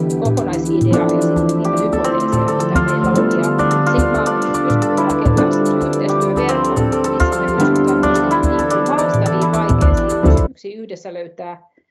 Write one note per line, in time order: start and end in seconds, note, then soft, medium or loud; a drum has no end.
0.00 0.89 D2 medium
0.00 0.89 D3 medium
0.00 0.91 E3 medium
0.00 0.89 G3 medium
0.00 0.90 B3 medium
0.00 0.91 B3 medium
0.00 0.90 D4 medium
0.00 0.91 E4 medium
0.00 3.11 E4 medium
0.00 0.89 G4 medium
0.00 0.91 G4 medium
0.10 cabasa medium
0.25 closed hi-hat soft
0.25 mid tom medium
0.25 cabasa soft
0.37 closed hi-hat medium
0.37 cabasa soft
0.53 closed hi-hat soft
0.53 cabasa soft
0.66 cabasa medium
0.81 closed hi-hat soft
0.81 mid tom medium
0.81 cabasa soft
0.91 5.34 D3 medium
0.91 3.11 F3 medium
0.91 3.13 F3 medium
0.91 3.13 A3 medium
0.91 3.12 C4 medium
0.91 3.12 D4 medium
0.91 3.59 D4 medium
0.91 3.13 E4 medium
0.91 closed hi-hat soft
0.91 cabasa soft
0.95 3.13 A4 medium
1.09 closed hi-hat soft
1.21 cabasa medium
1.36 djembe slap soft
1.36 djembe tone medium
1.36 cabasa soft
1.49 closed hi-hat medium
1.49 cabasa soft
1.64 4.79 G4 medium
1.64 closed hi-hat soft
1.77 cabasa medium
1.93 2.32 A4 medium
1.93 djembe tone medium
1.93 cabasa soft
2.04 6.04 C4 medium
2.04 closed hi-hat medium
2.04 cabasa soft
2.20 closed hi-hat soft
2.20 cabasa soft
2.32 2.48 A4 medium
2.32 mid tom medium
2.32 djembe tone soft
2.32 cabasa medium
2.48 2.59 A4 medium
2.48 closed hi-hat soft
2.48 cabasa soft
2.60 2.87 A4 medium
2.60 closed hi-hat medium
2.60 cabasa soft
2.75 3.86 F4 medium
2.75 closed hi-hat soft
2.75 djembe tone medium
2.75 djembe bass medium
2.75 cabasa soft
2.88 3.71 A4 medium
2.88 cabasa medium
3.03 djembe tone soft
3.03 cabasa soft
3.13 5.34 D3 medium
3.13 5.34 G3 medium
3.13 5.35 G3 medium
3.13 5.34 B3 medium
3.13 5.35 D4 medium
3.13 5.35 F4 medium
3.13 7.56 A4 medium
3.13 5.35 B4 medium
3.13 closed hi-hat medium
3.13 cabasa soft
3.17 5.36 A4 medium
3.31 closed hi-hat soft
3.44 cabasa medium
3.58 4.26 D4 medium
3.58 djembe slap soft
3.58 djembe tone soft
3.58 cabasa soft
3.71 4.14 A4 medium
3.71 closed hi-hat medium
3.71 cabasa soft
3.86 5.04 F4 medium
3.86 closed hi-hat soft
3.98 djembe bass medium
3.98 cabasa medium
4.14 4.82 A4 medium
4.14 djembe tone soft
4.14 cabasa soft
4.26 5.38 D4 medium
4.26 closed hi-hat medium
4.26 cabasa soft
4.42 closed hi-hat soft
4.42 cabasa soft
4.54 7.01 D5 medium
4.54 djembe slap soft
4.54 cabasa medium
4.70 closed hi-hat soft
4.70 mid tom medium
4.70 djembe slap soft
4.70 cabasa soft
4.82 6.37 A4 medium
4.82 closed hi-hat medium
4.82 cabasa soft
4.97 7.26 E4 medium
4.97 closed hi-hat soft
4.97 cabasa soft
5.10 djembe slap medium
5.10 cabasa medium
5.25 mid tom medium
5.25 djembe slap soft
5.25 djembe bass medium
5.25 cabasa soft
5.36 7.58 D2 medium
5.36 7.56 D3 medium
5.36 7.58 F3 medium
5.36 7.56 G3 medium
5.36 7.57 C4 medium
5.36 7.58 C4 medium
5.36 8.03 D4 medium
5.36 7.57 E4 medium
5.36 7.58 F4 medium
5.36 9.78 G4 medium
5.36 closed hi-hat medium
5.36 cabasa soft
5.40 7.58 A4 medium
5.53 closed hi-hat soft
5.66 cabasa medium
5.81 djembe slap soft
5.81 djembe tone medium
5.81 cabasa soft
5.93 closed hi-hat medium
5.93 cabasa soft
6.09 9.23 G4 medium
6.09 closed hi-hat soft
6.21 cabasa medium
6.36 6.76 A4 medium
6.36 djembe tone medium
6.36 cabasa soft
6.49 10.48 C4 medium
6.49 closed hi-hat medium
6.49 cabasa soft
6.64 closed hi-hat soft
6.64 cabasa soft
6.76 6.92 A4 medium
6.76 mid tom medium
6.76 djembe tone medium
6.76 cabasa medium
6.92 7.04 A4 medium
6.92 closed hi-hat soft
6.92 cabasa soft
7.04 7.32 A4 medium
7.04 closed hi-hat medium
7.04 cabasa soft
7.20 8.37 F4 medium
7.20 closed hi-hat soft
7.20 djembe tone medium
7.20 djembe bass medium
7.20 cabasa soft
7.32 8.15 A4 medium
7.32 cabasa medium
7.48 djembe tone medium
7.48 cabasa soft
7.58 9.80 D2 medium
7.58 9.78 D3 medium
7.58 9.80 E3 medium
7.58 9.79 G3 medium
7.58 9.79 B3 medium
7.58 9.80 B3 medium
7.58 9.79 D4 medium
7.58 9.80 E4 medium
7.58 9.80 G4 medium
7.58 closed hi-hat medium
7.58 cabasa soft
7.75 closed hi-hat soft
7.88 cabasa medium
8.03 8.71 D4 medium
8.03 closed hi-hat soft
8.03 djembe slap soft
8.03 djembe tone medium
8.03 cabasa soft
8.15 8.58 A4 medium
8.15 closed hi-hat medium
8.15 cabasa soft
8.31 9.42 E4 medium
8.31 closed hi-hat soft
8.31 cabasa soft
8.43 djembe bass medium
8.43 cabasa medium
8.59 9.26 A4 medium
8.59 closed hi-hat soft
8.59 djembe tone medium
8.59 cabasa soft
8.71 9.81 D4 medium
8.71 closed hi-hat medium
8.71 cabasa soft
8.86 closed hi-hat soft
8.86 cabasa soft
8.98 10.48 D5 medium
8.98 djembe slap soft
8.98 cabasa medium
9.14 closed hi-hat soft
9.14 mid tom medium
9.14 djembe slap soft
9.14 cabasa soft
9.26 10.48 A4 medium
9.26 closed hi-hat medium
9.26 cabasa soft
9.42 10.48 E4 medium
9.42 closed hi-hat soft
9.42 cabasa soft
9.54 djembe slap medium
9.54 cabasa medium
9.69 closed hi-hat soft
9.69 mid tom medium
9.69 djembe slap soft
9.69 djembe tone soft
9.69 djembe bass medium
9.69 cabasa soft
9.81 9.94 D2 loud
9.81 10.48 F3 medium
9.81 10.48 D4 medium
9.81 10.48 D5 medium
9.81 10.48 E5 medium
9.81 10.48 C6 medium
9.81 kick loud
9.81 closed hi-hat medium
9.81 cabasa soft
9.97 closed hi-hat soft
9.97 djembe slap medium
10.10 djembe slap soft
10.10 cabasa medium
10.23 10.35 D2 medium
10.23 10.48 F3 medium
10.23 10.48 C4 medium
10.23 10.48 D4 medium
10.23 10.48 E4 medium
10.23 10.48 A4 medium
10.23 djembe tone medium
10.23 cabasa soft
10.37 kick loud
10.37 closed hi-hat medium
10.37 cabasa soft